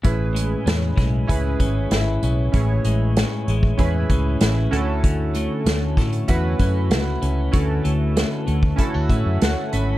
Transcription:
<<
  \new Staff \with { instrumentName = "Synth keys" } { \time 4/4 \key a \major \tempo 4 = 96 << { r1 | r1 | r1 | r2 r8 e''8 fis''8 b''8 | } \\ { <cis' e' gis' b'>4. r8 <cis' e' gis' b'>4. r8 | <cis' e' gis' cis''>4. r8 <cis' e' gis' b'>4. <cis' e' fis' a'>8~ | <cis' e' fis' a'>4 r4 <cis' e' fis' b'>4. r8 | <cis' e' fis' a'>4. r8 <cis' e' fis' a'>4. r8 | } >> }
  \new Staff \with { instrumentName = "Clean electric guitar" } { \time 4/4 \key a \major a,8 gis8 cis'8 gis8 e'8 cis'8 e'8 cis'8 | a,8 gis8 cis'8 gis8 e'8 cis'8 e'8 d8 | d8 a8 cis'8 a8 fis'8 cis'8 fis'8 cis'8 | d8 a8 cis'8 a8 e'16 fis'16 cis'8 fis'8 cis'8 | }
  \new Staff \with { instrumentName = "Fingered electric bass" } { \clef bass \time 4/4 \key a \major a,,4 e,8 b,,8 cis,8 gis,,8 gis,,8 b,,8 | a,,8 a,,8. r16 a,,8 e,8 cis,8 a,,8 d,8~ | d,4 d,8 a,8 e,8 fis,8 cis,8 cis,8 | d,8 d,8. r16 d,8 r16 d,16 a,16 fis,16 d,16 r16 gis,,8 | }
  \new DrumStaff \with { instrumentName = "Drums" } \drummode { \time 4/4 <hh bd>8 hh8 <hh sn>8 <hh bd sn>8 <hh bd>8 <hh bd>8 <hh sn>8 hh8 | <hh bd>8 hh8 <hh sn>8 hh16 bd16 <hh bd>8 <hh bd>8 <hh sn>8 hh8 | <hh bd>8 hh8 <hh sn>8 <hh bd sn>16 hh16 <hh bd>8 <hh bd>8 <hh sn>8 hh8 | <hh bd>8 hh8 <hh sn>8 hh16 bd16 <hh bd>8 <hh bd>8 <hh sn>8 hh8 | }
>>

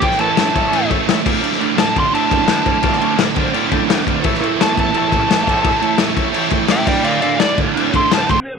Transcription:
<<
  \new Staff \with { instrumentName = "Electric slide guitar" } { \time 4/4 \key d \minor \tempo 4 = 171 g''8 a''2 r4. | r4 a''8 c'''8 a''2~ | a''4 r2. | r4 a''8 a''8 a''2~ |
a''4 r2 <e'' g''>8 <d'' g''>8 | <d'' f''>8 <d'' f''>8 d''8 r4 c'''8 a''8 c'''8 | }
  \new Staff \with { instrumentName = "Transistor combo organ" } { \time 4/4 \key d \minor << { r1 | r1 | r4. a''16 g''16 r8 a''8 f''8 f''8 | r1 |
r1 | r1 | } \\ { <a' cis'' g''>8 <a' cis'' e''>8 <a' cis'' e''>8 <a' cis'' e''>8 <a' cis'' e''>8 <a' cis'' e''>8 <a' cis'' e''>8 <a' d'' f''>8~ | <a' d'' f''>8 <a' d'' f''>8 <a' d'' f''>8 <a' d'' f''>8 <a' d'' e''>8 <a' d'' f''>8 <a' d'' f''>8 <a' d'' f''>8 | <a' d'' f''>8 <a' d'' f''>8 <a' d'' f''>8 <a' d'' f''>8 <a' d'' f''>8 <a' d'' g''>8 <a' d''>8 <a' d''>8 | <a' cis'' e''>8 <a' cis'' e''>8 <a' cis'' e''>8 <a' cis'' e''>8 <a' cis'' e''>8 <a' cis'' e''>8 <a' cis'' e''>8 <a' cis'' e''>8 |
<a' cis'' e''>8 <a' cis'' e''>8 <a' cis'' e''>8 <a' cis'' e''>8 <a' cis'' g''>8 <a' cis'' g''>8 <a' cis'' e''>8 <a' d'' f''>8~ | <a' d'' f''>8 <a' d'' e''>8 <a' d'' f''>8 <a' d'' f''>8 <a' d'' f''>8 <a' d'' e''>8 <a' d'' f''>8 <a' d'' g''>8 | } >> }
  \new Staff \with { instrumentName = "Distorted electric guitar" } { \clef bass \time 4/4 \key d \minor <a, e a>8 <a, e a>8 <a, e a>8 <a, e a>8 <a, e a>8 <a, e a>8 <a, e a>8 <d, a, d>8 | <d, a, d>8 <d, a, d>8 <d, a, d>8 <d, a, d>8 <d, a, d>8 <d, a, d>8 <d, a, d>8 <d, a, d>8 | <d, a, d>8 <d, a, d>8 <d, a, d>8 <d, a, d>8 <d, a, d>8 <d, a, d>8 <d, a, d>8 <d, a, d>8 | <a, e a>8 <a, e a>8 <a, e a>8 <a, e a>8 <a, e a>8 <a, e a>8 <a, e a>8 <a, e a>8 |
<a, e a>8 <a, e a>8 <a, e a>8 <a, e a>8 <a, e a>8 <a, e a>8 <a, e a>8 <d, a, d>8 | <d, a, d>8 <d, a, d>8 <d, a, d>8 <d, a, d>8 <d, a, d>8 <d, a, d>8 <d, a, d>8 <d, a, d>8 | }
  \new DrumStaff \with { instrumentName = "Drums" } \drummode { \time 4/4 <cymc bd>16 sn16 cymc8 <cymc sn>8 <cymc bd>8 cymc8 <cymc bd>8 <cymc sn>8 <cymc bd>8 | cymc16 sn16 cymc8 <cymc sn>8 <cymc bd>8 cymc8 <cymc bd>8 <cymc sn>8 <cymc bd>8 | <cymc bd>16 sn16 cymc8 <cymc sn>8 <cymc bd>8 cymc8 <cymc bd>8 <cymc sn>8 <cymc bd>8 | <cymc bd>16 sn16 cymc8 <cymc sn>8 <cymc bd>8 cymc8 <cymc bd>8 <cymc sn>8 <cymc bd>8 |
<cymc bd>8 cymc8 <cymc sn>8 <cymc bd>8 cymc8 <cymc bd>8 <cymc sn>8 <cymc bd>8 | cymc8 cymc8 <cymc sn>8 <cymc bd>8 cymc8 <cymc bd>8 <cymc sn>8 <cymc bd>8 | }
>>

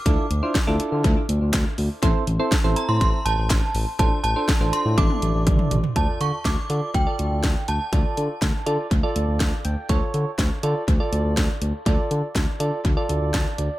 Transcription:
<<
  \new Staff \with { instrumentName = "Synth bell" } { \time 4/4 \key a \phrygian \tempo 4 = 122 d'''4 r2. | r4. bes''16 c'''16 c'''8 a''4. | a''8 a''4 c'''8 d'''4 r4 | \key d \minor a''8 cis'''8 d'''4 g''4. a''8~ |
a''4. r2 r8 | r1 | r1 | }
  \new Staff \with { instrumentName = "Synth keys" } { \time 4/4 \key a \phrygian << { r1 | r1 | r1 | \key d \minor r1 |
r2. d''8 g''8 | r1 | r2. a''8 d''8 | } \\ { <d' e' f' a'>8 r16 <d' e' f' c''>16 r16 <d' e' f' a'>4 r4. r16 | <c' e' a' c''>8 r16 <c' e' a' c''>16 r16 <c' e' a' c''>4 r4. r16 | <d' f' a' c''>8 r16 <d' f' a' c''>16 r16 <d' f' a' c''>8. <d' e' a' d''>4. r8 | <f' a' d''>8. r8. <f' a' d''>8 r16 <f' a' d''>4 r8. |
<f' a' d''>8. r8. <f' a' d''>8 r16 <f' a' d''>4 r8. | <f' a' cis''>8. r8. <f' a' d''>8 r16 <f' a' d''>4 r8. | <f' a' d''>8. r8. <f' a' d''>8 r16 <f' a' d''>4 r8. | } >> }
  \new Staff \with { instrumentName = "Analog synth bass" } { \clef bass \time 4/4 \key a \phrygian d,16 r16 d,16 r8 d,16 r16 d16 d,16 r16 d,16 d,16 d,16 r16 d,16 r16 | a,,16 r16 a,,16 r8 a,,16 r16 a,16 a,,16 r16 a,,16 a,,16 a,,16 r16 a,,16 r16 | a,,16 r16 a,,16 r8 a,,16 r16 a,16 a,,16 r16 a,,16 a,,16 a,,16 r16 a,,16 r16 | \key d \minor d,16 r16 d16 r16 d,16 r16 d16 r16 d,16 r16 d,16 d,16 d,16 r16 d,16 r16 |
d,16 r16 d16 r16 d,16 r16 d16 r16 d,16 r16 d,16 d,16 d,16 r16 d,16 r16 | d,16 r16 d16 r16 d,16 r16 d16 r16 d,16 r16 d,16 d,16 d,16 r16 d,16 r16 | d,16 r16 d16 r16 d,16 r16 d16 r16 d,16 r16 d,16 d,16 d,16 r16 d,16 r16 | }
  \new DrumStaff \with { instrumentName = "Drums" } \drummode { \time 4/4 <hh bd>8 hh8 <hh bd sn>8 hh8 <hh bd>8 hh8 <hc hh bd sn>8 hho8 | <hh bd>8 hh8 <hh bd sn>8 hh8 <hh bd>8 hh8 <hc hh bd sn>8 hho8 | <hh bd>8 hh8 <hh bd sn>8 hh8 <hh bd tommh>16 tommh16 hh8 <hh bd toml>16 toml16 <hh tomfh>16 tomfh16 | <hh bd>8 hh8 <hh bd sn>8 hh8 <hh bd>8 hh8 <hh bd sn>8 hh8 |
<hh bd>8 hh8 <hh bd sn>8 hh8 <hh bd>8 hh8 <hh bd sn>8 hh8 | <hh bd>8 hh8 <hh bd sn>8 hh8 <hh bd>8 hh8 <hh bd sn>8 hh8 | <hh bd>8 hh8 <hh bd sn>8 hh8 <hh bd>8 hh8 <hh bd sn>8 hh8 | }
>>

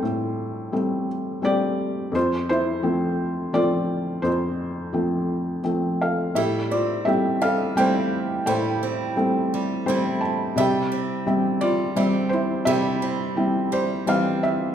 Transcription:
<<
  \new Staff \with { instrumentName = "Felt piano" } { \time 3/4 \key f \major \tempo 4 = 86 << { a'4. r8 d''4 | c''8 c''4. d''4 | c''2 r8 f''8 | e''8 d''8 e''8 f''8 g''4 |
g''4 r4 c''8 a''8 | e''4 r8 d''4 c''8 | e''4. c''8 f''8 e''8 | } \\ { c'4. r8 g'4 | f'8 e'4. f'4 | f'2 r8 a'8 | g'8 f'8 g'8 a'8 c''4 |
c''4 r2 | g'4 r8 f'4 e'8 | g'2~ g'8 r8 | } >> }
  \new Staff \with { instrumentName = "Felt piano" } { \time 3/4 \key f \major a,4 <g a c'>4 <g a c'>4 | f,4 <f a c'>4 <f a c'>4 | f,4 <f a c'>4 <f a c'>4 | a,4 <g a c'>4 <g a c'>4 |
a,4 <g a c'>4 <g a c'>4 | c4 <g c' e''>4 <g c' e''>4 | c4 <g c' e'>4 <e g c'>4 | }
  \new Staff \with { instrumentName = "Steel-string acoustic guitar" } { \time 3/4 \key f \major r2. | r2. | r2. | <g e'>8 c'4 g8 <g c' e'>4 |
<g e'>8 c'4 g8 <g c' e'>4 | g8 c'4 g8 <g c'>4 | <g e'>8 c'4 g8 <g c'>4 | }
>>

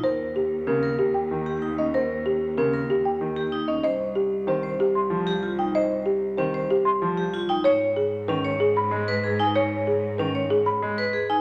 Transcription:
<<
  \new Staff \with { instrumentName = "Marimba" } { \time 6/4 \key ees \mixolydian \tempo 4 = 189 c''8 r8 g'8 r8 bes'8 r8 g'8 g''8 r4. ees''8 | c''8 r8 g'8 r8 bes'8 r8 g'8 g''8 r4. ees''8 | ees''8 r8 g'8 r8 c''8 r8 g'8 c'''8 r4. g''8 | ees''8 r8 g'8 r8 c''8 r8 g'8 c'''8 r4. g''8 |
des''8 r8 aes'8 r8 ces''8 r8 aes'8 ces'''8 r4. aes''8 | des''8 r8 aes'8 r8 ces''8 r8 aes'8 ces'''8 r4. aes''8 | }
  \new Staff \with { instrumentName = "Vibraphone" } { \time 6/4 \key ees \mixolydian bes'8 r4. c'8 bes'8 r4. g'8 ees'8 des'8 | bes'8 r4. c'8 bes'8 r4. g'8 ees'8 des'8 | c''8 r4. c'8 c''8 r4. g'8 f'8 ees'8 | c''8 r4. c'8 c''8 r4. g'8 f'8 ees'8 |
des''8 r4. des'8 des''8 r4. ces''8 aes'8 ees'8 | des''8 r4. des'8 des''8 r4. ces''8 aes'8 ees'8 | }
  \new Staff \with { instrumentName = "Grand piano" } { \clef bass \time 6/4 \key ees \mixolydian r2 des8 r4. ees8 r4. | r2 des8 r4. ees8 r4. | r2 ees8 r4. f8 r4. | r2 ees8 r4. f8 r4. |
r2 ees8 r4. aes8 r4. | r2 ees8 r4. aes8 r4. | }
  \new Staff \with { instrumentName = "Cello" } { \clef bass \time 6/4 \key ees \mixolydian ees,1.~ | ees,1. | c,1.~ | c,1. |
aes,1.~ | aes,1. | }
>>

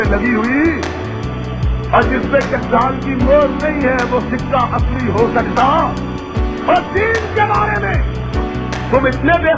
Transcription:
<<
  \new Staff \with { instrumentName = "String section" } { \time 4/4 \key e \dorian \tempo 4 = 76 << { d'''1 | d'''1~ | d'''1 | } \\ { <a' e''>1 | <b' a''>1 | <a' e''>1 | } >> }
  \new Staff \with { instrumentName = "Electric grand piano" } { \time 4/4 \key e \dorian <a b d' fis'>2~ <a b d' fis'>8 <a b d' fis'>4. | <a cis' d' fis'>2~ <a cis' d' fis'>8 <a cis' d' fis'>4. | <a b d' fis'>2~ <a b d' fis'>8 <a b d' fis'>4. | }
  \new Staff \with { instrumentName = "Slap bass" } { \clef bass \time 4/4 \key e \dorian r8. e,8 a,16 b,,4 r16 b,,4~ b,,16 | b,,8. b,,8 d,16 fis,,4 fis,,16 b,,8. b,,16 r16 | r8. e,8 a,16 b,,4 r16 b,,8 b,,8 e,,16 | }
  \new DrumStaff \with { instrumentName = "Drums" } \drummode { \time 4/4 <hh bd>16 hh16 hh16 hh16 <hc hh>16 hh16 hh16 hh16 <hh bd>16 hh16 <hh bd>16 hh16 <hc hh>16 hh16 hh16 hh16 | <hh bd>16 hh16 hh16 hh16 <hc hh>16 hh16 hh16 hh16 <hh bd>16 hh16 hh16 hh16 <hc hh>16 hh16 hh16 hh16 | <hh bd>16 hh16 hh16 hh16 <hc hh>16 hh16 <hc hh>16 hh16 <hh bd>16 hh16 <hh bd>16 hh16 <hc hh>16 hh16 hh16 hh16 | }
>>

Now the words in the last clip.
لگی ہوئی۔ اور جس پہ ٹکسال کی مہر نہیں ہے، وہ سکہ اصلی ہو سکتا۔ اور دین کے بارے میں تم اتنے بے